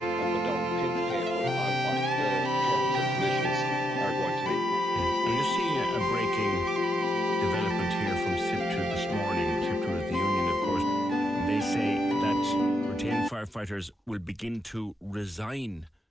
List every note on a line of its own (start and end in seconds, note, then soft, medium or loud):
0.00 1.42 F2 medium
0.00 1.42 C3 medium
0.00 1.55 F3 medium
0.00 1.42 A3 medium
0.00 0.46 C4 soft
0.00 0.21 F4 medium
0.00 1.44 F4 loud
0.00 0.98 A4 medium
0.00 1.18 A4 medium
0.22 0.70 F4 medium
0.47 0.95 C4 medium
0.71 1.54 F4 medium
0.95 1.71 C4 medium
0.95 1.11 F5 medium
1.10 1.28 F5 medium
1.10 1.15 G5 medium
1.20 1.54 A4 medium
1.26 1.32 E5 medium
1.26 1.48 F5 loud
1.44 2.92 C3 medium
1.44 4.44 D3 medium
1.44 4.44 E3 medium
1.44 4.44 C4 medium
1.44 4.43 G4 loud
1.44 1.98 G5 loud
1.68 2.16 D4 medium
1.92 2.42 C4 medium
1.96 2.47 A5 loud
2.17 3.19 D4 medium
2.43 3.45 C4 medium
2.43 2.97 B5 loud
2.68 4.21 G4 medium
2.94 4.57 C3 medium
2.94 3.47 G5 medium
3.20 3.69 D4 medium
3.45 3.95 C4 medium
3.45 3.96 A5 loud
3.70 4.57 D4 medium
3.95 4.98 C4 medium
3.95 4.48 A5 medium
4.21 4.75 G4 medium
4.46 10.59 F3 medium
4.46 5.99 F3 medium
4.46 13.29 G3 medium
4.46 13.29 A3 medium
4.46 10.65 G4 loud
4.46 5.99 B5 loud
4.72 5.22 F4 medium
4.98 5.49 C4 medium
5.24 6.25 F4 medium
5.50 6.50 C4 medium
5.75 7.28 G4 medium
6.00 7.53 F3 medium
6.00 6.69 C6 medium
6.27 6.76 F4 soft
6.52 7.01 C4 soft
6.67 6.77 D6 medium
6.76 7.78 F4 soft
6.76 6.85 C6 medium
6.84 6.94 B5 medium
6.92 7.04 C6 medium
7.03 8.04 C4 soft
7.03 7.56 B5 medium
7.29 8.83 G4 medium
7.54 9.08 F3 medium
7.54 7.62 A5 medium
7.61 7.72 B5 medium
7.70 8.09 A5 medium
7.79 8.30 F4 medium
8.06 8.55 C4 medium
8.06 8.61 G5 medium
8.31 9.35 F4 soft
8.57 9.61 C4 medium
8.57 8.73 F5 medium
8.72 8.78 G5 medium
8.77 8.92 F5 medium
8.83 10.37 G4 medium
8.91 8.97 E5 soft
8.95 9.14 F5 medium
9.10 10.73 F3 medium
9.10 9.63 A5 medium
9.36 9.86 F4 medium
9.62 10.11 C4 soft
9.88 10.73 F4 medium
10.12 10.73 C4 medium
10.12 10.58 C6 medium
10.38 11.85 G4 medium
10.58 10.66 C6 medium
10.62 12.09 G2 medium
10.62 13.29 B2 medium
10.62 13.29 D4 medium
10.62 11.10 B5 medium
10.86 11.35 D4 medium
11.11 11.60 B3 medium
11.11 11.63 A5 medium
11.35 12.36 D4 medium
11.61 12.58 B3 medium
11.61 12.13 G5 medium
11.86 13.29 G4 medium
12.11 13.29 G2 medium
12.11 12.60 B5 medium
12.36 12.83 D4 medium
12.59 13.07 B3 medium
12.83 13.29 D4 medium
13.08 13.29 B3 medium
13.08 13.29 A5 medium